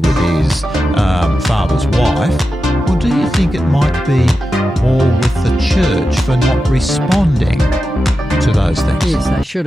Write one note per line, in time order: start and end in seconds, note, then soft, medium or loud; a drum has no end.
0.04 0.21 C2 loud
0.04 1.91 C3 medium
0.04 1.91 D#3 medium
0.04 1.91 G3 medium
0.04 0.14 D4 medium
0.04 0.14 D#4 medium
0.04 0.14 C5 medium
0.04 1.91 D5 medium
0.04 muted clean electric guitar stroke soft
0.04 kick loud
0.04 closed hi-hat medium
0.04 crash medium
0.16 0.64 D4 medium
0.16 0.65 D#4 medium
0.16 0.26 D#4 medium
0.16 0.27 G4 medium
0.16 0.65 C5 medium
0.16 0.27 D5 medium
0.27 0.38 D#4 medium
0.27 0.38 G4 medium
0.27 0.39 D5 medium
0.27 closed hi-hat soft
0.40 0.57 C2 medium
0.40 muted clean electric guitar stroke medium
0.51 muted clean electric guitar stroke soft
0.51 kick loud
0.51 clap loud
0.51 closed hi-hat medium
0.63 0.73 D#4 medium
0.63 0.74 G4 medium
0.63 0.74 D5 medium
0.74 0.92 D2 medium
0.74 1.52 D4 medium
0.74 1.52 D#4 medium
0.74 1.52 C5 medium
0.74 muted clean electric guitar stroke soft
0.74 closed hi-hat medium
0.87 muted clean electric guitar stroke soft
0.98 1.16 D2 medium
0.98 muted clean electric guitar stroke soft
0.98 kick loud
0.98 closed hi-hat medium
1.10 muted clean electric guitar stroke soft
1.22 1.39 C2 medium
1.22 1.34 D#4 medium
1.22 1.34 G4 medium
1.22 1.33 D5 medium
1.22 closed hi-hat medium
1.34 1.44 D#4 soft
1.34 1.44 G4 medium
1.34 1.44 D5 medium
1.45 muted clean electric guitar stroke soft
1.45 kick medium
1.45 clap loud
1.45 closed hi-hat medium
1.58 1.66 C2 medium
1.58 1.67 D#4 medium
1.58 1.68 G4 medium
1.58 1.67 D5 medium
1.69 1.78 C2 medium
1.69 1.83 D#4 medium
1.69 1.81 G4 medium
1.69 1.80 D5 medium
1.69 closed hi-hat medium
1.81 1.90 C#2 loud
1.81 muted clean electric guitar stroke soft
1.92 2.10 D2 loud
1.92 3.80 D3 medium
1.92 3.80 A3 medium
1.92 7.56 C4 medium
1.92 2.03 D4 medium
1.92 2.03 F4 medium
1.92 3.80 F4 medium
1.92 2.03 C5 medium
1.92 muted clean electric guitar stroke soft
1.92 kick loud
1.92 closed hi-hat medium
2.05 2.15 C4 medium
2.05 2.53 D4 medium
2.05 2.54 F4 medium
2.05 2.15 F4 medium
2.05 2.16 A4 medium
2.05 2.54 C5 medium
2.16 2.27 C4 medium
2.16 2.27 F4 medium
2.16 2.27 A4 medium
2.16 closed hi-hat soft
2.28 2.37 D2 loud
2.28 muted clean electric guitar stroke medium
2.39 muted clean electric guitar stroke soft
2.39 kick loud
2.39 clap loud
2.39 closed hi-hat medium
2.52 2.62 C4 medium
2.52 2.62 F4 medium
2.52 2.63 A4 medium
2.63 2.81 C2 medium
2.63 3.41 D4 medium
2.63 3.41 F4 medium
2.63 3.41 C5 loud
2.63 muted clean electric guitar stroke soft
2.63 closed hi-hat medium
2.76 muted clean electric guitar stroke medium
2.87 3.01 C4 medium
2.87 2.99 F4 medium
2.87 2.98 A4 medium
2.87 kick loud
2.87 closed hi-hat medium
2.99 3.08 D2 medium
2.99 muted clean electric guitar stroke soft
3.10 3.28 D3 loud
3.10 muted clean electric guitar stroke soft
3.10 closed hi-hat medium
3.23 3.33 C4 soft
3.23 3.33 F4 medium
3.23 3.33 A4 medium
3.34 3.52 D2 medium
3.34 muted clean electric guitar stroke soft
3.34 kick loud
3.34 clap loud
3.34 closed hi-hat medium
3.47 muted clean electric guitar stroke medium
3.58 3.75 E2 medium
3.58 closed hi-hat soft
3.71 muted clean electric guitar stroke soft
3.81 3.99 F2 loud
3.81 5.69 G3 medium
3.81 3.92 F4 medium
3.81 7.56 F4 medium
3.81 3.92 G4 medium
3.81 3.92 C5 medium
3.81 muted clean electric guitar stroke soft
3.81 kick loud
3.81 closed hi-hat medium
3.94 4.04 C4 medium
3.94 4.42 F4 medium
3.94 4.04 F4 medium
3.94 4.42 G4 medium
3.94 4.05 G4 medium
3.94 4.43 C5 medium
4.05 4.16 C4 medium
4.05 4.16 F4 medium
4.05 4.17 G4 medium
4.05 closed hi-hat soft
4.18 4.35 F2 medium
4.18 muted clean electric guitar stroke medium
4.29 muted clean electric guitar stroke soft
4.29 kick loud
4.29 clap loud
4.29 closed hi-hat medium
4.41 4.51 C4 medium
4.41 4.51 F4 medium
4.41 4.52 G4 medium
4.52 4.70 G2 medium
4.52 5.30 F4 medium
4.52 5.30 G4 medium
4.52 5.30 D#5 loud
4.52 muted clean electric guitar stroke soft
4.52 closed hi-hat medium
4.65 muted clean electric guitar stroke medium
4.76 4.93 G2 loud
4.76 muted clean electric guitar stroke soft
4.76 kick loud
4.76 closed hi-hat medium
4.88 muted clean electric guitar stroke soft
4.99 5.17 F2 medium
4.99 5.12 C4 medium
4.99 5.11 F4 medium
4.99 5.11 G4 medium
4.99 closed hi-hat medium
5.12 5.22 C4 medium
5.12 5.22 F4 medium
5.12 5.22 G4 medium
5.23 muted clean electric guitar stroke soft
5.23 kick loud
5.23 clap loud
5.23 closed hi-hat medium
5.35 5.44 F2 medium
5.35 5.45 C4 medium
5.35 5.46 F4 medium
5.35 5.45 G4 medium
5.46 5.56 C2 medium
5.46 5.60 C4 medium
5.46 5.59 F4 medium
5.46 5.58 G4 medium
5.46 closed hi-hat medium
5.59 5.68 C#2 medium
5.59 muted clean electric guitar stroke soft
5.70 5.88 D2 loud
5.70 7.58 D3 medium
5.70 7.58 A3 medium
5.70 5.81 D4 medium
5.70 5.81 F4 medium
5.70 5.81 C5 loud
5.70 muted clean electric guitar stroke soft
5.70 kick loud
5.70 closed hi-hat medium
5.83 5.92 C4 medium
5.83 6.31 D4 medium
5.83 5.93 F4 medium
5.83 6.31 F4 medium
5.83 5.94 A4 medium
5.83 6.32 C5 medium
5.94 6.05 C4 medium
5.94 6.05 F4 medium
5.94 6.05 A4 medium
5.94 closed hi-hat soft
6.06 6.15 D2 loud
6.06 muted clean electric guitar stroke medium
6.18 muted clean electric guitar stroke soft
6.18 kick loud
6.18 clap loud
6.18 closed hi-hat medium
6.30 6.40 C4 medium
6.30 6.41 F4 medium
6.30 6.41 A4 medium
6.41 6.59 C2 medium
6.41 7.19 D4 medium
6.41 7.19 F4 medium
6.41 7.19 C5 loud
6.41 muted clean electric guitar stroke soft
6.41 closed hi-hat medium
6.54 muted clean electric guitar stroke soft
6.65 6.79 C4 medium
6.65 6.77 F4 medium
6.65 6.76 A4 medium
6.65 kick loud
6.65 closed hi-hat medium
6.77 6.86 D2 medium
6.77 muted clean electric guitar stroke soft
6.89 7.06 D3 medium
6.89 muted clean electric guitar stroke soft
6.89 closed hi-hat medium
7.01 7.11 C4 medium
7.01 7.11 F4 medium
7.01 7.11 A4 medium
7.12 7.30 D2 medium
7.12 muted clean electric guitar stroke soft
7.12 kick loud
7.12 clap loud
7.12 closed hi-hat medium
7.25 muted clean electric guitar stroke soft
7.36 7.53 B1 medium
7.36 closed hi-hat soft
7.48 muted clean electric guitar stroke soft
7.59 7.77 C2 loud
7.59 9.43 C3 medium
7.59 9.43 D#3 medium
7.59 9.43 G3 medium
7.59 7.70 D4 medium
7.59 7.70 D#4 medium
7.59 7.70 C5 medium
7.59 9.43 D5 medium
7.59 muted clean electric guitar stroke soft
7.59 kick loud
7.59 closed hi-hat medium
7.72 8.20 D4 medium
7.72 8.20 D#4 medium
7.72 7.81 D#4 medium
7.72 7.82 G4 medium
7.72 8.21 C5 medium
7.72 7.83 D5 medium
7.83 7.94 D#4 medium
7.83 7.94 G4 medium
7.83 7.94 D5 medium
7.83 closed hi-hat soft
7.95 8.13 C2 medium
7.95 muted clean electric guitar stroke soft
8.07 muted clean electric guitar stroke soft
8.07 kick loud
8.07 clap loud
8.07 closed hi-hat medium
8.19 8.29 D#4 medium
8.19 8.29 G4 medium
8.19 8.30 D5 medium
8.30 8.48 D2 medium
8.30 9.08 D4 medium
8.30 9.08 D#4 medium
8.30 9.08 C5 loud
8.30 muted clean electric guitar stroke soft
8.30 closed hi-hat medium
8.43 muted clean electric guitar stroke soft
8.54 8.71 D2 loud
8.54 muted clean electric guitar stroke soft
8.54 kick loud
8.54 closed hi-hat medium
8.66 muted clean electric guitar stroke soft
8.77 8.95 C2 medium
8.77 8.90 D#4 medium
8.77 8.89 G4 medium
8.77 8.89 D5 loud
8.77 closed hi-hat medium
8.90 9.00 D#4 medium
8.90 9.00 G4 medium
8.90 9.00 D5 medium
9.01 muted clean electric guitar stroke soft
9.01 kick loud
9.01 clap loud
9.01 closed hi-hat medium
9.14 9.22 C2 medium
9.14 9.23 D#4 soft
9.14 9.24 G4 soft
9.14 9.23 D5 medium
9.25 9.34 C2 medium
9.25 9.38 D#4 medium
9.25 9.37 G4 medium
9.25 9.36 D5 medium
9.25 closed hi-hat soft
9.37 9.43 C#2 loud
9.37 muted clean electric guitar stroke soft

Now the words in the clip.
with his um, father's wife, or do you think it might be more with the church for not responding to those things? Yes, they should